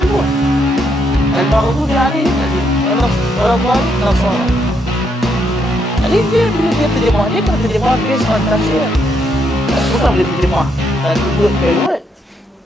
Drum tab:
HH |o---o---o---o---|o---o---o---o---|o---o---o---o---|o---o---o---o---|
SD |----o--o----o---|----o--o----o---|----o-------o---|----o-------o---|
BD |o-----o-o-------|o-----o-o-------|o-----o-o-------|o-----o-o-------|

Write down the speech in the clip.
sebut Al-Maghdubi alaihim al-Yahud Wal-Dhali Nasara Jadi dia bila dia terjemah Dia kena terjemah based on tafsir Bukan bila terjemah Satu word by word